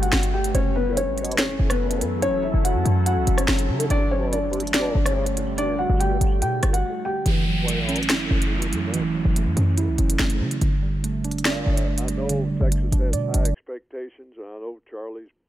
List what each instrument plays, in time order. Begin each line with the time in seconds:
Already playing: 808-style bass G1, ambient pad D3 G3 A3
0.02 grand piano F#4 F#5, closed hi-hat
0.12 808-style bass G1, finger snap, snare
0.23 closed hi-hat
0.34 grand piano G4 G5
0.44 closed hi-hat
0.55 808-style bass F#1, ambient pad F#3 C#4 E4 A4, grand piano C#4 C#5, closed hi-hat
0.76 grand piano B3 B4
0.97 grand piano C#4 C#5, closed hi-hat
1.07 808-style bass A1
1.18 closed hi-hat
1.25 closed hi-hat
1.32 808-style bass F#1, closed hi-hat
1.38 grand piano C#4 C#5, finger snap, snare, closed hi-hat
1.60 808-style bass F#1
1.70 grand piano B3 B4, cross-stick, closed hi-hat
1.91 closed hi-hat
2.01 808-style bass F#2, closed hi-hat
2.22 grand piano C#4 C#5, closed hi-hat
2.28 808-style bass F#1
2.43 grand piano E4 E5
2.54 808-style bass F#1
2.64 grand piano F#4 F#5, closed hi-hat
2.75 808-style bass F#2
2.85 808-style bass F#2, closed hi-hat
3.06 grand piano F#4 F#5, closed hi-hat
3.17 808-style bass C#2
3.27 808-style bass F#1, closed hi-hat
3.38 grand piano C#4 C#5, cross-stick, closed hi-hat
3.48 808-style bass F#1, finger snap, snare
3.59 closed hi-hat
3.69 808-style bass C#3
3.80 closed hi-hat
3.90 808-style bass G1, ambient pad D3 G3 A3, grand piano D4 D5, closed hi-hat
4.11 grand piano C#4 C#5
4.32 grand piano D4 D5, closed hi-hat
4.53 closed hi-hat
4.60 closed hi-hat
4.67 closed hi-hat
4.74 grand piano D4 D5, finger snap, snare, closed hi-hat
4.95 808-style bass G1
5.06 grand piano C#4 C#5, cross-stick, closed hi-hat
5.26 closed hi-hat
5.37 closed hi-hat
5.58 grand piano D4 D5, closed hi-hat
5.79 grand piano F#4 F#5
5.89 808-style bass G1
6.00 grand piano G4 G5, closed hi-hat
6.21 808-style bass G1, closed hi-hat
6.42 808-style bass B2, grand piano G4 G5, closed hi-hat
6.63 808-style bass G1, cross-stick, closed hi-hat
6.73 grand piano F#4 F#5, closed hi-hat
7.05 grand piano G4 G5
7.26 808-style bass F#1, synth keys E3, closed hi-hat, downlifter
7.47 synth keys F#3
7.68 synth keys A3, closed hi-hat
7.78 808-style bass A1
7.89 synth keys C#4, closed hi-hat
7.96 closed hi-hat
8.03 808-style bass F#1, closed hi-hat
8.09 synth keys E4, finger snap, snare, closed hi-hat
8.31 808-style bass F#1, synth keys C#4
8.42 closed hi-hat
8.52 synth keys A3
8.62 closed hi-hat
8.73 808-style bass F#2, synth keys F#3, closed hi-hat
8.94 synth keys E3, closed hi-hat
8.99 808-style bass F#1
9.14 synth keys F#3
9.25 808-style bass F#1
9.36 synth keys A3, closed hi-hat
9.46 808-style bass F#2
9.56 808-style bass F#2, synth keys C#4, closed hi-hat
9.78 synth keys E4, closed hi-hat
9.88 808-style bass C#2
9.98 808-style bass F#1, synth keys C#4, closed hi-hat
10.10 closed hi-hat
10.19 808-style bass F#1, synth keys A3, finger snap, snare
10.30 closed hi-hat
10.40 808-style bass C#3, synth keys F#3
10.51 closed hi-hat
10.61 808-style bass G1, synth keys D3, closed hi-hat
10.83 synth keys G3
11.04 synth keys A3, closed hi-hat
11.24 synth keys D4, closed hi-hat
11.31 closed hi-hat
11.38 closed hi-hat
11.45 synth keys D5, finger snap, snare, closed hi-hat
11.66 808-style bass G1, synth keys D4
11.77 closed hi-hat
11.87 synth keys A3
11.98 closed hi-hat
12.08 synth keys G3, closed hi-hat
12.29 synth keys D3, closed hi-hat
12.50 synth keys G3
12.61 808-style bass G1
12.71 synth keys A3, closed hi-hat
12.92 808-style bass G1, synth keys D4, closed hi-hat
13.13 808-style bass B2, synth keys D5, closed hi-hat
13.34 808-style bass G1, synth keys D4, closed hi-hat
13.45 closed hi-hat